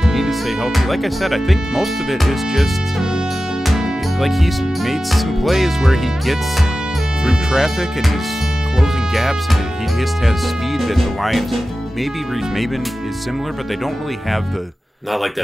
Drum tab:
TB |--x---x---x---x-|--x---x---x---x-|--x---x---x---x-|--x---x---------|
CP |----x-------x---|----x-------x---|----x-------x---|----x-----------|
SD |----------------|----------------|----------------|--------oo-oo-oo|
BD |o---o---o---o-o-|----o---o---o---|o---o---o---o---|o---o---o---o---|

TB |----------------|
CP |----------------|
SD |----------------|
BD |----------------|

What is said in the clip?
You need to stay healthy. Like I said, I think most of it is just like he's made some plays where he gets through mm-hmm. traffic and he's closing gaps and it, he just has speed that the Lions maybe Reeves Maybin is similar, but they don't really have the not like that.